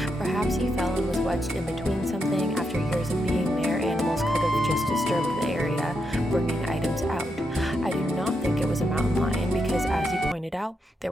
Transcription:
Already playing: A1 D3 D4
0.07 muted nylon-string guitar stroke, high bongo, high conga, maracas
0.24 F#1 F#3 A3 C4 F#4, high bongo, high conga, maracas
0.42 E1 D3 A3 C4 F#4, high bongo, low bongo, high conga, claves, maracas
0.60 A3 B3 C4 F#4 B4, high bongo, high conga, maracas
0.78 B2 D3 G3 B3 E4, high bongo, high conga, claves, maracas
0.96 G3 B3 E4 G4, high bongo, high conga, maracas
1.14 B2 D3 G3 B3 E4 E5, high bongo, high conga, maracas
1.31 B1 B3 B4, high conga, maracas
1.49 muted nylon-string guitar stroke, high bongo, high conga, claves, maracas
1.67 E3 G3 B3 E4, high bongo, high conga, maracas
1.85 D2 B2 D3 G3 B3 E4 B4, high bongo, low bongo, high conga, maracas
2.02 G3 B3 E4, high bongo, high conga, maracas
2.21 D3 A3 D4 F#4, high bongo, high conga, claves, maracas
2.38 A3 D4 F#4 A4, high bongo, high conga, maracas
2.56 D3 A3 D4 F#4, high bongo, high conga, maracas
2.74 A1 D3 D4, claves, maracas
2.92 muted nylon-string guitar stroke, high bongo, high conga, maracas
3.10 F#3 A3 D4 F#4, high bongo, high conga, maracas
3.28 D2 D3 A3 D4 F#4, high bongo, low bongo, high conga, claves, maracas
3.45 A3 D4 F#4 D5, high bongo, high conga, maracas
3.63 D3 A3 D4 E4, high bongo, high conga, claves, maracas
3.81 A3 D4 E4 A4 G5, high bongo, high conga, maracas
3.99 D3 A3 D4 E4 D5 A5, high bongo, high conga, maracas
4.17 A1 D4 D5 C6, high conga, maracas
4.34 muted nylon-string guitar stroke, high bongo, high conga, claves, maracas
4.52 D3 A3 D4 E4, high bongo, high conga
4.70 E1 D3 A3 D4 E4 D5, high bongo, low bongo, high conga, maracas
4.88 A3 D4 E4 B5, high bongo, high conga, maracas
5.06 B2 D3 G#3 B3 D4 E4, high bongo, high conga, claves, maracas
5.24 G#3 B3 E4 B4, high bongo, high conga, maracas
5.42 B2 D3 G#3 B3 E4, high bongo, high conga, maracas
5.59 B1 D3 D4, claves, maracas
5.77 muted nylon-string guitar stroke, high bongo, high conga, maracas
5.95 G#3 B3 E4 G#4, high bongo, high conga
6.13 A1 B2 D3 G#3 B3 E4, high bongo, low bongo, high conga, claves, maracas
6.31 G3 G#3 B3 E4 G4, high bongo, high conga, maracas
6.48 E3 G3 C4 E4, high bongo, high conga, claves, maracas
6.66 E3 G3 C4 E4, high bongo, high conga, maracas
6.84 E3 G3 C4 E4 C5, high bongo, high conga, maracas
7.02 E2 G3 G4, high conga, maracas
7.19 muted nylon-string guitar stroke, high bongo, high conga, claves, maracas
7.38 C3 G3 C4 E4, high bongo, high conga
7.55 D2 E3 G3 C4 E4 G4, high bongo, low bongo, high conga, maracas
7.73 G3 C4 E4, high bongo, high conga, maracas
7.91 D3 A3 C4 D4 F#4, high bongo, high conga, claves, maracas
8.09 A3 C4 F#4 A4, high bongo, high conga, maracas
8.26 D3 A3 C4 F#4, high bongo, high conga, maracas
8.44 A1 D3 D4, high bongo, claves, maracas
8.62 muted nylon-string guitar stroke, high bongo, high conga, maracas
8.80 F#3 A3 C4 F#4, low bongo, high conga
8.98 G1 D3 A3 C4 F#4, low bongo, high conga, claves, maracas
9.15 G3 A3 C4 F#4 G4, low bongo, high conga, maracas
9.33 G3 B3 F#4, high bongo, high conga, claves, maracas
9.51 F#3 B3 F#4 E5, high bongo, high conga, maracas
9.69 G3 B3 D4 F#4 D5 F#5, high bongo, high conga, maracas
9.87 D2 G3 G5, high conga, maracas
10.04 F#5, muted nylon-string guitar stroke, high bongo, high conga, claves, maracas
10.22 D3 B3 D4 F#4, high bongo, high conga, maracas

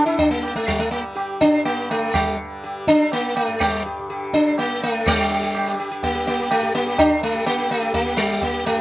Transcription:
Already playing: G2 D3 G3
0.06 E4
0.18 D4, tabla tin, tabla ge
0.31 A#3
0.35 G3
0.43 tabla na
0.56 A3, tabla ke
0.67 G3, tabla tin, tabla ge
0.79 A3
0.88 G3 A#3
0.92 tabla na
1.15 G4, tabla na
1.41 G2 D4, tabla ke
1.65 A#3, tabla na
1.90 D3 A3, tabla na
2.14 G3, tabla na, tabla ge
2.43 G3
2.64 G4
2.87 D4, tabla ke
2.96 G3
3.12 A#3, tabla na
3.36 A3, tabla na
3.47 G2
3.60 G3, tabla na, tabla ge
3.86 G4
3.99 D3
4.10 G4
4.33 D4, tabla ke
4.50 G3
4.58 A#3, tabla na
4.82 A3, tabla na
5.06 D3 G3 G4, tabla na, tabla ge
5.19 G4
5.30 G4
5.43 G4
5.55 G3 G4, tabla na
5.67 G4
5.80 G4
5.91 G4
6.03 A#3, tabla tin, tabla ge
6.09 G3
6.15 G4
6.27 A#3, tabla na
6.39 G4
6.51 A3, tabla na
6.60 G2 G4
6.75 A#3
6.86 G4
6.98 D4, tabla na, tabla ge
7.11 D3
7.23 A3
7.35 G4
7.46 A#3, tabla na
7.58 G3 G4
7.70 A3, tabla na
7.82 G4
7.94 A#3, tabla tin, tabla ge
8.06 G4
8.12 G3
8.17 G3
8.29 G4
8.41 A#3, tabla tin, tabla ge
8.53 G4
8.63 G2 A3, tabla na

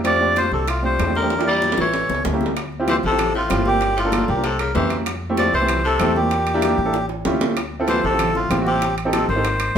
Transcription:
Already playing: F2
0.04 F3 A3 C4 D4 G4 D5, high bongo, high timbale
0.20 A3 C4 D4 G4, high conga
0.36 F3 C5, high bongo, high conga, high timbale, low timbale
0.52 C2 C3 A4, high bongo, high conga
0.68 A2 F4, high bongo, high conga, high timbale
0.82 F3 A3 C4 D4 G4 C5, high bongo, high conga
0.99 E2, high bongo, low bongo, high conga, high timbale, low timbale
1.06 A3 C4 D4 G4
1.15 D3 A#4, high bongo, high conga
1.22 A3 C4 D4 G4
1.30 high bongo, high conga, high timbale
1.38 A#3 D4 E4 G4, high timbale
1.46 G3 D5, high conga
1.62 high bongo, high conga
1.72 low timbale
1.78 A1 E3 C#5, high bongo, high conga
1.93 high conga, low timbale
2.09 C#2, low bongo, high conga
2.15 low timbale
2.24 D2, low bongo, high conga, low timbale
2.32 A#3 C#4 E4 G4
2.40 low bongo, high conga
2.46 low timbale
2.56 high bongo, high conga, high timbale
2.72 high conga
2.80 C4 E4 F4 G4
2.88 E3 C5, high bongo, high conga, high timbale, low timbale
3.03 A1 C3 A4, high bongo, high conga
3.11 C4 E4 F4 G4
3.19 high bongo, high conga, low conga, high timbale
3.35 A2 F4, high bongo, high conga
3.50 G1 C4 E4 F4 G4, high bongo, low bongo, high conga, high timbale, low timbale
3.65 A#2 G4, high bongo, high conga
3.81 high bongo, high conga, high timbale
3.96 A2 F4, high conga, high timbale
4.04 A#3 D4 F4 A4
4.12 high bongo, high conga, high timbale, low timbale
4.28 C2 A#2 G4, high bongo, high conga
4.36 A#3 D4 F4 A#4
4.44 C3 A4, high bongo, high conga, high timbale
4.59 C#3 A#4, high bongo, high conga, high timbale
4.74 F2 E3 A#3 C#4 E4 G4 C5, high bongo, low bongo, high conga, low timbale
4.90 high bongo, high conga, high timbale
5.06 high bongo, high conga, high timbale
5.22 high conga
5.29 A3 C4 E4 G4
5.37 F3 D5, high bongo, high conga, high timbale, low timbale
5.53 C2 E3 C5, high bongo, high conga
5.61 A3 C4 E4 G4
5.69 high bongo, high conga, low conga, high timbale
5.84 C3 A4, high bongo, high conga
6.00 E2 A3 C4 E4 G4, high bongo, low bongo, high conga, high timbale, low timbale
6.15 A#2 G4, high bongo, high conga
6.31 high bongo, high conga, high timbale
6.47 high conga, high timbale
6.54 A#3 D4 E4 G4
6.62 high bongo, high conga, high timbale, low timbale
6.78 A1, high bongo, high conga
6.85 A#3 D4 E4 A4
6.93 high bongo, high conga, high timbale
7.09 high bongo, high conga, high timbale
7.25 D2 C#4 E4 F4 G4, high bongo, low bongo, high conga, low timbale
7.41 high bongo, high conga, low timbale
7.57 high bongo, high conga, high timbale
7.72 high conga
7.80 C4 E4 F4 A4
7.88 E3 C5, high bongo, high conga, high timbale, low timbale
8.03 A1 C3 A4, high bongo, high conga
8.11 C4 E4 F4 A4
8.19 high bongo, high conga, low conga, high timbale
8.35 A2 F4, high bongo, high conga, low conga
8.50 A1 C4 E4 F4 G4, high bongo, low bongo, high conga, high timbale, low timbale
8.60 A2 F#4
8.66 C3 G4, high bongo, high conga
8.82 high bongo, high conga, high timbale
8.98 high conga, high timbale
9.05 C4 D#4 G4 A4
9.12 C3 A4, high bongo, high conga, high timbale, low timbale
9.29 G#1 D#3 C5, high bongo
9.36 C4 D#4 G4 A4
9.45 high bongo, high conga, high timbale
9.60 high bongo, high conga, high timbale

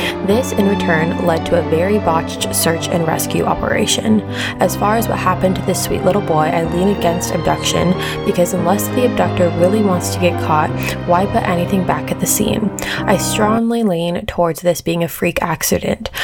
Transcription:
Already playing: F2 F3 G3 D4 D#4 F4 G#4 D5
0.29 F#2 F#3 D4 A4 D5 A5
0.62 F#3
0.95 A3 C4 F#4 D5
1.29 D4 F#4 F#5
1.65 A4 E5
2.03 C4
2.39 G2 B3 D4 G4 B4 E5
2.78 D3
3.13 G2 B3 D5
3.52 F2 D4
3.90 G2 G4
4.27 G#2 B3
4.61 C2 C3 C4 D#4 G4 C5 D#5
4.97 G2 D#4
5.31 C4 D#4 G#4 C5 F5
5.65 G2 G4
5.98 D3 D4 F4 G4 G5
6.31 C4
6.63 D#2 D#3 A#3 D#4 G4 A#5
6.97 A#2 C#4
7.30 G#3 A#3 D#4 A#4 C6
7.61 G3 C#4
7.93 A#3 C#4 G4 A#4 C#6
8.27 A#3 C#5
8.58 G#2 G#3 D#4 G#4 C5 D#5
8.90 C4 G#4
9.23 G#2 F#3 F#4 G#4 C5 F5
9.58 C4 F#4 G#4
9.92 G2 G3 D4 F4 B4 G5
10.31 B3 F4
10.68 C2 C3 G3 C4 D#4 C5 D#5
11.08 G2
11.47 G3
11.85 C4
12.24 D#4
12.62 G3 D4
12.97 C2 G3 D#4 D#5 G5
13.20 G2
13.43 C4
13.49 G4

